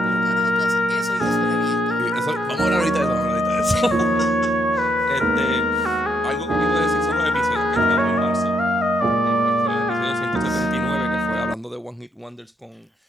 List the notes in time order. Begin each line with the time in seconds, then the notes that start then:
Already playing: A#2 F#3 A#3 D#4 A#4
1.20 A#2 F3 A#3 D4 G#4
1.91 A#4
2.12 B4
2.36 G#4
2.58 D#2 F#3 A#3 D#4 A#4
2.81 C#5
3.03 D#5
3.92 D#2 F3 A#3 F4 C#5
4.78 B4
5.20 D#2 G#3 B3 D#4 A#4
5.86 F#4
6.06 G#4
6.48 D#2 F3 A#3 D4 G#4
7.13 A#4
7.34 B4
7.56 G#4
7.76 F#2 F#3 A#3 D#4 A#4
7.98 C#5
8.18 D#5
8.59 F5
8.82 D#5
9.01 A#2 G#3 A#3 F4 D5
9.68 G#4
9.89 F4
10.32 D#2 F#3 A#3 D#4